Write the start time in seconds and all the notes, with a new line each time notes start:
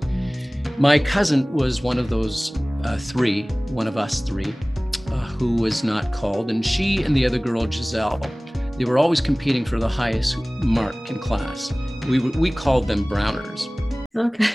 0.02 B1 B2, kick, closed hi-hat
0.34 closed hi-hat
0.52 C#2, closed hi-hat
0.64 A#3, snare, closed hi-hat
0.97 B3, kick, closed hi-hat
1.15 closed hi-hat
1.28 C#4, closed hi-hat
1.59 A#1 B3, kick, closed hi-hat
1.78 closed hi-hat
1.91 snare, closed hi-hat
2.09 kick, closed hi-hat
2.23 D#3, closed hi-hat
2.41 closed hi-hat
2.54 C#2 C#3, closed hi-hat
2.87 closed hi-hat
3.05 B1, closed hi-hat
3.17 G#3, snare, closed hi-hat
3.49 B3, kick, closed hi-hat
3.67 closed hi-hat
3.80 C#4, closed hi-hat
4.12 A#1 B3, kick, closed hi-hat
4.31 closed hi-hat
4.44 snare, closed hi-hat
4.62 kick, closed hi-hat
4.76 F#3, kick, closed hi-hat
4.94 closed hi-hat
5.06 F#1 F#3, kick, closed hi-hat
5.40 closed hi-hat
5.57 A#1, closed hi-hat
5.70 C#4, snare, closed hi-hat
6.02 F4, kick, closed hi-hat
6.20 closed hi-hat
6.34 F#4, closed hi-hat
6.65 F#1 F4, kick, closed hi-hat
6.83 closed hi-hat
6.97 snare, closed hi-hat
7.14 kick, closed hi-hat
7.28 A#3, closed hi-hat
7.47 closed hi-hat
7.60 D#2 D#3, closed hi-hat
7.78 closed hi-hat
7.92 closed hi-hat
8.10 C#2, closed hi-hat
8.23 A#3, snare, closed hi-hat
8.40 closed hi-hat
8.55 C#4, kick, closed hi-hat
8.73 closed hi-hat
8.86 D#4, closed hi-hat
9.03 closed hi-hat
9.17 A#1 C#4, kick, closed hi-hat
9.36 closed hi-hat
9.49 snare, closed hi-hat
9.67 kick, closed hi-hat
9.81 F#3, kick, closed hi-hat
9.99 closed hi-hat
10.13 B1 B2, kick, closed hi-hat
10.30 C#6, closed hi-hat
10.45 D#6, closed hi-hat
10.62 C#2, kick, closed hi-hat
10.75 A#3, snare, closed hi-hat
10.92 closed hi-hat
11.07 B3, closed hi-hat
11.25 kick, closed hi-hat
11.38 C#4 C#6, closed hi-hat
11.55 closed hi-hat
11.69 A#1 B3 D#6, kick, closed hi-hat
11.88 closed hi-hat
12.02 snare, closed hi-hat
12.19 closed hi-hat
12.33 D#3, kick, closed hi-hat
12.52 closed hi-hat
12.65 C#2 C#3, kick, closed hi-hat
12.82 B5, closed hi-hat
12.96 C#6, closed hi-hat
13.15 B1, kick, closed hi-hat
13.28 G#3, snare, closed hi-hat
13.45 closed hi-hat
13.60 B3, closed hi-hat
13.78 kick, closed hi-hat
13.91 C#4 B5, closed hi-hat